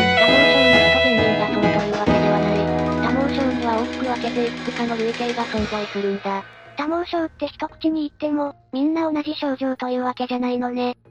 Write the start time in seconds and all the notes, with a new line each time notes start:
Already playing: F#1 B4 F#5
0.13 B4 E5, open hi-hat
0.27 E2 E3 B3 D#4 G#4, open hi-hat
0.72 E3 B3 D#4 G#4, snare, closed hi-hat
1.02 open hi-hat
1.17 B1 E3 B3 D#4 G#4, open hi-hat
1.47 B3 D#4 E4 G#4
1.62 E3 B3 D#4 G#4
1.77 snare
1.92 snare
2.06 E2 E3 B3 D#4 F#4 G#4, kick, crash
2.37 crash
2.42 ride
2.48 crash
2.52 B4, ride
2.60 D#5
2.67 F#5, crash
2.77 B5, ride
2.86 D#6, crash
2.92 ride
2.97 F#6, crash
3.09 B6, ride
3.20 crash
3.29 ride
3.34 crash
3.40 ride
3.51 crash
3.62 ride
3.73 crash
3.78 ride
3.84 crash
3.93 ride
4.04 crash
4.16 ride
4.22 crash
4.28 ride
4.35 crash
4.47 ride
4.57 crash
4.65 ride
4.71 crash
4.76 ride
4.88 crash
4.99 ride
5.08 crash
5.14 ride
5.19 crash
5.29 ride
5.40 crash
5.57 kick, crash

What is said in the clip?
多毛症の人全員がそうというわけではない。多毛症には大きく分けていくつかの類型が存在するんだ。多毛症って一口に言っても、みんな同じ症状というわけじゃないのね。